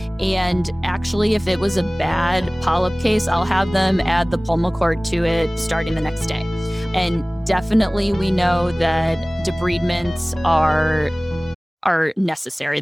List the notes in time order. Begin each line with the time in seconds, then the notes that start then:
Already playing: A1 E3 A3 E4
0.20 F#1 E4
0.51 E1 E3
0.83 B3
1.14 E3
1.46 B3 B4
1.78 E3
2.10 F#1 B3 C#5
2.41 E1 B2 B4
2.73 B3
3.05 E3
3.36 B3 G#4
3.68 E3
3.99 G#1 B3
4.31 A1 A3
4.62 E4
4.95 A3
5.26 E4 A4
5.58 A3
5.88 G#1 E4 B4
6.21 A1 E3 A4
6.52 E4
6.85 A3
7.16 E4
7.49 A3 E5
7.80 F#1 E4 C#5
8.12 E1 E3 B4
8.44 B3
8.76 G#4
9.08 B3 E5
9.40 E3
9.71 F#1 B3
10.03 E1 B2 D#5
10.35 B3 C#5
10.67 G#4 B4
10.99 B3 B4
11.31 E3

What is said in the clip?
And actually, if it was a bad polyp case, I'll have them add the Pulmicort to it starting the next day. And definitely, we know that debridements are are necessary.